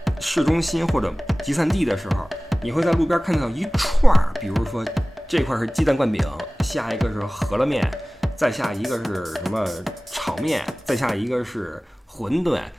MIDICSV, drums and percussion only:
0, 0, Header, 1, 3, 480
1, 0, Start_track
1, 0, Tempo, 408163
1, 562, Time_signature, 4, 2, 24, 8
1, 13088, End_track
2, 0, Start_track
2, 0, Title_t, "Percussion blips"
2, 202, Note_on_c, 9, 60, 38
2, 319, Note_off_c, 9, 60, 0
2, 442, Note_on_c, 9, 60, 75
2, 559, Note_off_c, 9, 60, 0
2, 802, Note_on_c, 9, 60, 39
2, 920, Note_off_c, 9, 60, 0
2, 1042, Note_on_c, 9, 60, 79
2, 1159, Note_off_c, 9, 60, 0
2, 1402, Note_on_c, 9, 60, 38
2, 1519, Note_off_c, 9, 60, 0
2, 1641, Note_on_c, 9, 60, 80
2, 1759, Note_off_c, 9, 60, 0
2, 2001, Note_on_c, 9, 60, 39
2, 2119, Note_off_c, 9, 60, 0
2, 2241, Note_on_c, 9, 60, 78
2, 2359, Note_off_c, 9, 60, 0
2, 2481, Note_on_c, 9, 60, 42
2, 2599, Note_off_c, 9, 60, 0
2, 2721, Note_on_c, 9, 60, 82
2, 2839, Note_off_c, 9, 60, 0
2, 3081, Note_on_c, 9, 60, 40
2, 3199, Note_off_c, 9, 60, 0
2, 3321, Note_on_c, 9, 60, 81
2, 3439, Note_off_c, 9, 60, 0
2, 3681, Note_on_c, 9, 60, 41
2, 3799, Note_off_c, 9, 60, 0
2, 3921, Note_on_c, 9, 60, 81
2, 4039, Note_off_c, 9, 60, 0
2, 4282, Note_on_c, 9, 60, 42
2, 4399, Note_off_c, 9, 60, 0
2, 4522, Note_on_c, 9, 60, 81
2, 4639, Note_off_c, 9, 60, 0
2, 4882, Note_on_c, 9, 60, 41
2, 4999, Note_off_c, 9, 60, 0
2, 5122, Note_on_c, 9, 60, 82
2, 5239, Note_off_c, 9, 60, 0
2, 5482, Note_on_c, 9, 60, 40
2, 5600, Note_off_c, 9, 60, 0
2, 5722, Note_on_c, 9, 60, 84
2, 5839, Note_off_c, 9, 60, 0
2, 6082, Note_on_c, 9, 60, 40
2, 6200, Note_off_c, 9, 60, 0
2, 6322, Note_on_c, 9, 60, 82
2, 6439, Note_off_c, 9, 60, 0
2, 6682, Note_on_c, 9, 60, 40
2, 6800, Note_off_c, 9, 60, 0
2, 6922, Note_on_c, 9, 60, 78
2, 7040, Note_off_c, 9, 60, 0
2, 7282, Note_on_c, 9, 60, 42
2, 7400, Note_off_c, 9, 60, 0
2, 7522, Note_on_c, 9, 60, 76
2, 7640, Note_off_c, 9, 60, 0
2, 7882, Note_on_c, 9, 60, 41
2, 8000, Note_off_c, 9, 60, 0
2, 8122, Note_on_c, 9, 60, 81
2, 8239, Note_off_c, 9, 60, 0
2, 8482, Note_on_c, 9, 60, 38
2, 8599, Note_off_c, 9, 60, 0
2, 8722, Note_on_c, 9, 60, 74
2, 8839, Note_off_c, 9, 60, 0
2, 9082, Note_on_c, 9, 60, 39
2, 9199, Note_off_c, 9, 60, 0
2, 9322, Note_on_c, 9, 60, 76
2, 9439, Note_off_c, 9, 60, 0
2, 9682, Note_on_c, 9, 60, 38
2, 9799, Note_off_c, 9, 60, 0
2, 9922, Note_on_c, 9, 60, 74
2, 10039, Note_off_c, 9, 60, 0
2, 10162, Note_on_c, 9, 60, 38
2, 10279, Note_off_c, 9, 60, 0
2, 10402, Note_on_c, 9, 60, 74
2, 10519, Note_off_c, 9, 60, 0
2, 10761, Note_on_c, 9, 60, 36
2, 10879, Note_off_c, 9, 60, 0
2, 11001, Note_on_c, 9, 60, 73
2, 11119, Note_off_c, 9, 60, 0
2, 11362, Note_on_c, 9, 60, 36
2, 11479, Note_off_c, 9, 60, 0
2, 11602, Note_on_c, 9, 60, 75
2, 11719, Note_off_c, 9, 60, 0
2, 11962, Note_on_c, 9, 60, 38
2, 12079, Note_off_c, 9, 60, 0
2, 12202, Note_on_c, 9, 60, 78
2, 12319, Note_off_c, 9, 60, 0
2, 12561, Note_on_c, 9, 60, 37
2, 12679, Note_off_c, 9, 60, 0
2, 12801, Note_on_c, 9, 60, 75
2, 12919, Note_off_c, 9, 60, 0
2, 13088, End_track
3, 0, Start_track
3, 0, Title_t, "Drums"
3, 82, Note_on_c, 9, 36, 127
3, 199, Note_off_c, 9, 36, 0
3, 562, Note_on_c, 9, 36, 119
3, 679, Note_off_c, 9, 36, 0
3, 1042, Note_on_c, 9, 36, 120
3, 1159, Note_off_c, 9, 36, 0
3, 1522, Note_on_c, 9, 36, 122
3, 1639, Note_off_c, 9, 36, 0
3, 2002, Note_on_c, 9, 36, 122
3, 2119, Note_off_c, 9, 36, 0
3, 2482, Note_on_c, 9, 36, 115
3, 2599, Note_off_c, 9, 36, 0
3, 2962, Note_on_c, 9, 36, 117
3, 3079, Note_off_c, 9, 36, 0
3, 3442, Note_on_c, 9, 36, 119
3, 3559, Note_off_c, 9, 36, 0
3, 3922, Note_on_c, 9, 36, 118
3, 4039, Note_off_c, 9, 36, 0
3, 4402, Note_on_c, 9, 36, 108
3, 4519, Note_off_c, 9, 36, 0
3, 4882, Note_on_c, 9, 36, 108
3, 4999, Note_off_c, 9, 36, 0
3, 5362, Note_on_c, 9, 36, 116
3, 5479, Note_off_c, 9, 36, 0
3, 5842, Note_on_c, 9, 36, 111
3, 5960, Note_off_c, 9, 36, 0
3, 6322, Note_on_c, 9, 36, 107
3, 6440, Note_off_c, 9, 36, 0
3, 6802, Note_on_c, 9, 36, 113
3, 6920, Note_off_c, 9, 36, 0
3, 7282, Note_on_c, 9, 36, 116
3, 7400, Note_off_c, 9, 36, 0
3, 7762, Note_on_c, 9, 36, 113
3, 7879, Note_off_c, 9, 36, 0
3, 8242, Note_on_c, 9, 36, 112
3, 8359, Note_off_c, 9, 36, 0
3, 8722, Note_on_c, 9, 36, 110
3, 8840, Note_off_c, 9, 36, 0
3, 9202, Note_on_c, 9, 36, 113
3, 9319, Note_off_c, 9, 36, 0
3, 9682, Note_on_c, 9, 36, 116
3, 9799, Note_off_c, 9, 36, 0
3, 10162, Note_on_c, 9, 36, 114
3, 10162, Note_on_c, 9, 42, 67
3, 10279, Note_off_c, 9, 36, 0
3, 10279, Note_off_c, 9, 42, 0
3, 10282, Note_on_c, 9, 42, 41
3, 10399, Note_off_c, 9, 42, 0
3, 10402, Note_on_c, 9, 46, 100
3, 10519, Note_off_c, 9, 46, 0
3, 10522, Note_on_c, 9, 42, 41
3, 10639, Note_off_c, 9, 42, 0
3, 10642, Note_on_c, 9, 36, 117
3, 10642, Note_on_c, 9, 42, 67
3, 10759, Note_off_c, 9, 36, 0
3, 10759, Note_off_c, 9, 42, 0
3, 10761, Note_on_c, 9, 42, 40
3, 10879, Note_off_c, 9, 42, 0
3, 10882, Note_on_c, 9, 46, 92
3, 10999, Note_off_c, 9, 46, 0
3, 11001, Note_on_c, 9, 42, 40
3, 11119, Note_off_c, 9, 42, 0
3, 11122, Note_on_c, 9, 36, 120
3, 11122, Note_on_c, 9, 42, 70
3, 11239, Note_off_c, 9, 36, 0
3, 11239, Note_off_c, 9, 42, 0
3, 11242, Note_on_c, 9, 42, 41
3, 11359, Note_off_c, 9, 42, 0
3, 11362, Note_on_c, 9, 46, 101
3, 11479, Note_off_c, 9, 46, 0
3, 11482, Note_on_c, 9, 42, 41
3, 11599, Note_off_c, 9, 42, 0
3, 11602, Note_on_c, 9, 36, 119
3, 11602, Note_on_c, 9, 42, 67
3, 11719, Note_off_c, 9, 36, 0
3, 11719, Note_off_c, 9, 42, 0
3, 11722, Note_on_c, 9, 42, 42
3, 11839, Note_off_c, 9, 42, 0
3, 11842, Note_on_c, 9, 46, 93
3, 11959, Note_off_c, 9, 46, 0
3, 11962, Note_on_c, 9, 42, 40
3, 12079, Note_off_c, 9, 42, 0
3, 12082, Note_on_c, 9, 36, 121
3, 12082, Note_on_c, 9, 42, 65
3, 12199, Note_off_c, 9, 36, 0
3, 12199, Note_off_c, 9, 42, 0
3, 12202, Note_on_c, 9, 42, 41
3, 12319, Note_off_c, 9, 42, 0
3, 12322, Note_on_c, 9, 46, 105
3, 12439, Note_off_c, 9, 46, 0
3, 12442, Note_on_c, 9, 42, 41
3, 12559, Note_off_c, 9, 42, 0
3, 12561, Note_on_c, 9, 42, 68
3, 12562, Note_on_c, 9, 36, 124
3, 12679, Note_off_c, 9, 36, 0
3, 12679, Note_off_c, 9, 42, 0
3, 12681, Note_on_c, 9, 42, 39
3, 12799, Note_off_c, 9, 42, 0
3, 12801, Note_on_c, 9, 46, 96
3, 12919, Note_off_c, 9, 46, 0
3, 12921, Note_on_c, 9, 42, 38
3, 13039, Note_off_c, 9, 42, 0
3, 13041, Note_on_c, 9, 42, 68
3, 13042, Note_on_c, 9, 36, 123
3, 13088, Note_off_c, 9, 36, 0
3, 13088, Note_off_c, 9, 42, 0
3, 13088, End_track
0, 0, End_of_file